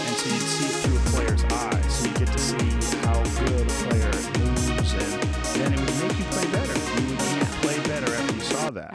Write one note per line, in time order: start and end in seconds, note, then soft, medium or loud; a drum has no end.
0.00 0.81 D#3 medium
0.00 0.81 C#4 medium
0.00 0.80 F4 medium
0.00 0.80 G#4 medium
0.00 riser medium
0.07 0.17 G#4 medium
0.07 closed hi-hat medium
0.18 0.23 C#4 medium
0.18 0.28 A#4 medium
0.18 closed hi-hat medium
0.29 0.40 G#3 medium
0.29 0.39 G#4 medium
0.29 closed hi-hat medium
0.40 0.45 C#4 medium
0.40 0.50 G#4 medium
0.40 closed hi-hat medium
0.51 0.61 G#4 loud
0.51 closed hi-hat medium
0.62 0.73 D#4 medium
0.62 0.72 G#4 medium
0.62 closed hi-hat medium
0.73 0.84 F4 medium
0.73 0.83 G#4 medium
0.73 closed hi-hat medium
0.84 8.69 C#3 medium
0.84 8.69 A#3 medium
0.84 0.94 C#4 medium
0.84 4.31 F4 medium
0.84 4.31 G#4 medium
0.84 0.94 A#4 medium
0.84 kick loud
0.84 snare soft
0.84 closed hi-hat medium
0.95 1.05 A#3 medium
0.95 closed hi-hat medium
1.06 1.10 A#3 medium
1.06 1.16 A#3 medium
1.06 kick medium
1.06 open hi-hat loud
1.17 1.27 C#4 medium
1.17 1.27 A#4 medium
1.17 snare soft
1.17 closed hi-hat medium
1.28 1.37 A#3 medium
1.28 1.38 F4 loud
1.28 kick loud
1.28 closed hi-hat medium
1.39 1.48 C#4 medium
1.39 1.48 A#4 medium
1.39 closed hi-hat medium
1.50 1.59 A#3 medium
1.50 1.60 G#4 medium
1.50 snare soft
1.50 open hi-hat loud
1.61 1.70 A#3 medium
1.61 1.71 F4 medium
1.61 closed hi-hat medium
1.72 1.81 A#3 medium
1.72 1.79 C#4 medium
1.72 kick loud
1.72 snare soft
1.72 closed hi-hat medium
1.83 1.92 C#4 medium
1.83 1.92 A#4 medium
1.83 closed hi-hat medium
1.94 2.03 A#3 medium
1.94 1.98 A#3 medium
1.94 open hi-hat loud
2.05 2.15 G#3 medium
2.05 2.14 A#3 medium
2.05 snare soft
2.05 closed hi-hat medium
2.16 2.25 A#3 medium
2.16 kick loud
2.16 closed hi-hat medium
2.27 2.36 G#4 medium
2.27 2.36 C5 medium
2.27 closed hi-hat medium
2.37 2.47 A#3 medium
2.37 2.48 C#4 medium
2.37 open hi-hat loud
2.48 2.58 A#3 medium
2.48 2.59 F4 medium
2.48 closed hi-hat medium
2.59 2.64 G#3 loud
2.59 2.69 C#4 medium
2.59 2.69 A#4 medium
2.59 kick loud
2.59 snare medium
2.59 closed hi-hat medium
2.70 2.80 A#3 medium
2.70 closed hi-hat medium
2.81 2.86 A#3 medium
2.81 2.91 A#3 medium
2.81 open hi-hat loud
2.92 3.02 A#3 medium
2.92 3.03 C#4 medium
2.92 snare soft
2.92 closed hi-hat medium
3.03 3.13 F4 medium
3.03 3.14 F4 loud
3.03 3.13 G#4 medium
3.03 kick loud
3.03 closed hi-hat medium
3.14 3.24 A#3 medium
3.14 closed hi-hat medium
3.25 3.35 A#3 medium
3.25 3.36 G#4 medium
3.25 kick medium
3.25 snare medium
3.25 open hi-hat loud
3.36 3.46 C#4 medium
3.36 3.46 F4 medium
3.36 3.47 F4 medium
3.36 closed hi-hat medium
3.47 3.56 A#3 medium
3.47 3.54 C#4 medium
3.47 kick loud
3.47 snare medium
3.47 closed hi-hat medium
3.58 3.67 A#3 medium
3.58 closed hi-hat medium
3.69 3.73 A#3 medium
3.69 3.78 C#4 medium
3.69 3.78 A#4 loud
3.69 open hi-hat loud
3.80 3.90 G#3 medium
3.80 3.89 A#3 medium
3.80 closed hi-hat medium
3.91 4.00 A#3 medium
3.91 3.95 A#3 medium
3.91 kick loud
3.91 open hi-hat medium
4.02 4.11 C#4 medium
4.02 4.11 F4 medium
4.02 closed hi-hat medium
4.13 4.22 A#3 medium
4.13 4.23 C#4 medium
4.13 snare medium
4.13 open hi-hat loud
4.24 4.33 A#3 medium
4.24 4.34 F4 medium
4.24 closed hi-hat medium
4.35 4.39 A#3 loud
4.35 7.81 D#4 medium
4.35 4.44 F#4 medium
4.35 7.82 F#4 medium
4.35 4.44 D#5 medium
4.35 kick loud
4.35 snare medium
4.35 closed hi-hat medium
4.46 4.55 D#4 medium
4.46 closed hi-hat soft
4.56 4.61 C#4 medium
4.56 4.66 D#4 medium
4.56 kick medium
4.56 open hi-hat loud
4.67 4.78 D#4 medium
4.67 4.77 F#4 medium
4.67 4.77 D#5 medium
4.67 closed hi-hat soft
4.78 4.88 D#4 medium
4.78 4.89 F#4 loud
4.78 kick loud
4.78 closed hi-hat medium
4.89 4.99 F#4 medium
4.89 4.99 D#5 medium
4.89 closed hi-hat medium
5.00 5.10 D#4 medium
5.00 5.11 A#4 medium
5.00 snare medium
5.00 open hi-hat loud
5.11 5.21 D#4 medium
5.11 5.22 F#4 medium
5.11 closed hi-hat soft
5.22 5.29 D#4 medium
5.22 5.32 D#4 medium
5.22 kick loud
5.22 snare medium
5.22 closed hi-hat medium
5.33 5.43 F#4 medium
5.33 5.43 D#5 medium
5.33 closed hi-hat medium
5.44 5.48 C#4 medium
5.44 5.54 D#4 medium
5.44 open hi-hat loud
5.55 5.65 A#3 medium
5.55 5.65 D#4 medium
5.55 snare medium
5.66 5.70 C#4 medium
5.66 5.75 D#4 medium
5.66 kick loud
5.66 closed hi-hat medium
5.77 5.86 C#5 medium
5.77 5.86 F5 medium
5.77 closed hi-hat soft
5.88 5.98 D#4 medium
5.88 5.97 D#4 medium
5.88 snare medium
5.88 open hi-hat loud
5.99 6.08 D#4 medium
5.99 6.09 F#4 medium
5.99 closed hi-hat medium
6.10 6.14 A#3 loud
6.10 6.19 F#4 medium
6.10 6.19 D#5 medium
6.10 kick loud
6.10 snare medium
6.10 closed hi-hat medium
6.21 6.30 D#4 medium
6.21 closed hi-hat soft
6.32 6.36 C#4 medium
6.32 6.41 D#4 medium
6.32 open hi-hat loud
6.43 6.52 D#4 medium
6.43 6.53 D#4 medium
6.43 snare medium
6.43 closed hi-hat soft
6.54 6.64 F#4 loud
6.54 6.63 A#4 medium
6.54 6.63 C#5 medium
6.54 kick loud
6.54 closed hi-hat medium
6.65 6.74 D#4 medium
6.65 open hi-hat medium
6.75 6.85 D#4 medium
6.75 6.86 A#4 medium
6.75 kick medium
6.75 snare medium
6.75 open hi-hat loud
6.86 6.96 D#4 medium
6.86 6.97 F#4 medium
6.86 6.96 C5 medium
6.86 closed hi-hat medium
6.97 7.07 D#4 medium
6.97 7.04 D#4 medium
6.97 kick loud
6.97 snare medium
6.97 closed hi-hat medium
7.08 7.18 D#4 medium
7.08 closed hi-hat soft
7.19 7.24 C#4 medium
7.19 7.29 F#4 medium
7.19 7.29 A#4 loud
7.19 open hi-hat loud
7.30 7.41 A#3 medium
7.30 7.40 D#4 medium
7.30 closed hi-hat soft
7.41 7.45 C#4 medium
7.41 7.51 D#4 medium
7.41 kick loud
7.41 open hi-hat medium
7.52 7.62 F4 medium
7.52 7.62 G#4 medium
7.52 closed hi-hat soft
7.63 7.72 D#4 medium
7.63 7.74 D#4 medium
7.63 snare medium
7.63 open hi-hat loud
7.74 7.83 D#4 medium
7.74 7.84 F#4 medium
7.74 closed hi-hat soft
7.85 7.89 G#3 medium
7.85 7.94 C#4 medium
7.85 8.69 F4 medium
7.85 8.69 G#4 medium
7.85 7.94 A#4 medium
7.85 kick loud
7.85 snare medium
7.85 closed hi-hat medium
7.85 riser medium
7.96 8.05 A#3 medium
7.96 closed hi-hat soft
8.07 8.16 A#3 medium
8.07 8.11 A#3 medium
8.07 kick medium
8.07 snare medium
8.07 open hi-hat loud
8.18 8.27 C#4 medium
8.18 8.28 C#4 medium
8.18 8.27 A#4 medium
8.18 closed hi-hat soft
8.29 8.38 A#3 medium
8.29 8.39 F4 medium
8.29 kick loud
8.29 snare medium
8.29 closed hi-hat medium
8.40 8.49 C#4 medium
8.40 8.49 A#4 medium
8.40 closed hi-hat medium
8.51 8.60 A#3 medium
8.51 8.61 G#4 medium
8.51 snare medium
8.51 open hi-hat loud
8.62 8.69 A#3 medium
8.62 8.69 F4 medium
8.62 closed hi-hat medium